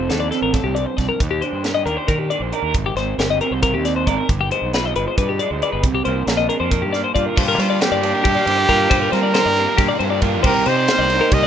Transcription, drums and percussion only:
0.10 snare medium
0.10 closed hi-hat medium
0.32 snare soft
0.32 closed hi-hat medium
0.54 kick loud
0.54 snare soft
0.54 closed hi-hat medium
0.76 closed hi-hat medium
0.98 kick medium
0.98 snare soft
0.98 closed hi-hat medium
1.20 kick loud
1.20 closed hi-hat medium
1.42 closed hi-hat medium
1.64 snare medium
1.64 closed hi-hat medium
1.87 closed hi-hat medium
2.08 kick loud
2.08 closed hi-hat medium
2.31 closed hi-hat medium
2.52 closed hi-hat medium
2.74 kick loud
2.74 closed hi-hat medium
2.97 snare soft
2.97 closed hi-hat medium
3.19 snare loud
3.19 closed hi-hat medium
3.41 closed hi-hat medium
3.63 kick loud
3.63 closed hi-hat medium
3.85 snare soft
3.85 closed hi-hat medium
4.07 kick medium
4.07 closed hi-hat medium
4.29 kick loud
4.29 closed hi-hat medium
4.51 closed hi-hat medium
4.74 snare loud
4.74 closed hi-hat medium
4.96 closed hi-hat medium
5.18 kick loud
5.18 closed hi-hat medium
5.39 closed hi-hat medium
5.62 closed hi-hat medium
5.83 kick loud
5.83 closed hi-hat medium
6.05 closed hi-hat medium
6.27 snare loud
6.27 closed hi-hat medium
6.50 closed hi-hat medium
6.71 kick loud
6.71 closed hi-hat medium
6.94 snare soft
6.94 closed hi-hat medium
7.16 kick medium
7.16 closed hi-hat medium
7.37 kick loud
7.37 crash loud
7.60 snare soft
7.60 ride medium
7.81 snare loud
7.81 ride loud
8.03 ride medium
8.25 kick loud
8.25 ride loud
8.47 ride medium
8.69 kick medium
8.69 ride medium
8.91 kick loud
8.91 ride loud
9.13 snare soft
9.13 ride medium
9.34 snare loud
9.34 ride medium
9.57 ride medium
9.78 kick loud
9.78 snare soft
9.78 ride loud
10.00 ride medium
10.22 kick medium
10.22 ride medium
10.44 kick loud
10.44 crash loud
10.66 snare soft
10.66 ride medium
10.88 snare loud
10.88 ride loud
11.10 snare soft
11.10 ride medium
11.31 kick loud
11.31 ride loud

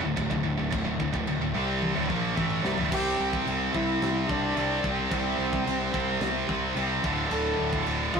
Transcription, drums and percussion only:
0.17 kick medium
0.17 china medium
0.31 kick medium
0.72 kick loud
0.72 china medium
1.00 kick medium
1.14 kick medium
1.27 china medium
1.82 high tom medium
2.10 kick medium
2.37 kick medium
2.37 mid tom medium
2.50 mid tom medium
2.65 snare loud
2.78 floor tom loud
2.92 kick loud
2.92 crash loud
2.92 crash medium
3.33 kick medium
3.47 crash medium
3.75 kick medium
4.02 snare loud
4.02 crash medium
4.29 kick medium
4.57 crash medium
4.84 kick medium
5.12 kick loud
5.12 crash medium
5.53 kick medium
5.67 crash medium
5.94 kick medium
6.21 snare loud
6.21 crash medium
6.49 kick medium
6.77 crash medium
7.04 kick loud
7.31 crash medium
7.73 kick medium
7.86 crash medium
8.14 kick medium

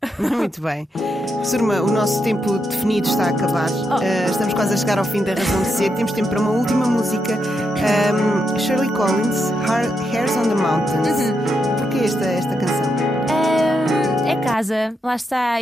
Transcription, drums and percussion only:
0.98 cabasa soft
1.28 cabasa medium
1.44 cabasa soft
1.58 cabasa soft
1.88 cabasa medium
2.04 cabasa soft
2.18 cabasa soft
2.48 cabasa medium
2.64 cabasa soft
2.78 cabasa soft
3.08 cabasa medium
3.24 cabasa soft
3.38 cabasa soft
3.67 cabasa medium
3.83 cabasa soft
3.97 cabasa soft
4.27 cabasa medium
4.43 cabasa soft
4.58 cabasa soft
4.87 cabasa medium
5.04 cabasa soft
5.18 cabasa soft
5.48 cabasa medium
5.64 cabasa soft
5.78 cabasa soft
6.08 cabasa medium
6.24 cabasa soft
6.38 cabasa soft
6.68 cabasa medium
6.84 cabasa soft
6.98 cabasa soft
7.28 cabasa medium
7.44 cabasa soft
7.57 cabasa soft
7.87 cabasa medium
8.04 cabasa soft
8.18 cabasa soft
8.48 cabasa medium
8.64 cabasa soft
8.78 cabasa soft
9.08 cabasa medium
9.23 cabasa soft
9.37 cabasa soft
9.67 cabasa medium
9.83 cabasa soft
9.97 cabasa soft
10.27 cabasa medium
10.43 cabasa soft
10.57 cabasa soft
10.74 high conga medium
10.87 low conga medium
10.87 cabasa medium
11.04 cabasa soft
11.17 high conga medium
11.17 cabasa soft
11.47 cabasa medium
11.63 high conga medium
11.63 cabasa soft
11.77 cabasa soft
12.07 high conga medium
12.07 cabasa medium
12.23 low conga medium
12.23 cabasa soft
12.37 cabasa soft
12.54 high conga medium
12.67 cabasa medium
12.83 cabasa soft
12.98 cabasa soft
13.14 high conga medium
13.27 low conga medium
13.27 cabasa medium
13.44 cabasa soft
13.58 high conga medium
13.58 cabasa soft
13.88 cabasa medium
14.04 high conga medium
14.04 cabasa soft
14.18 cabasa soft
14.47 high conga medium
14.47 cabasa medium

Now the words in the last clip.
Muito bem. Surma, o nosso tempo definido está a acabar. Oh. Uh, estamos quase a chegar ao fim da razão de ser. Temos tempo para uma última música. Um, Shirley Collins, Hairs on the Mountains. Uhum. Porquê esta, esta canção? Ahm, é casa, lá está.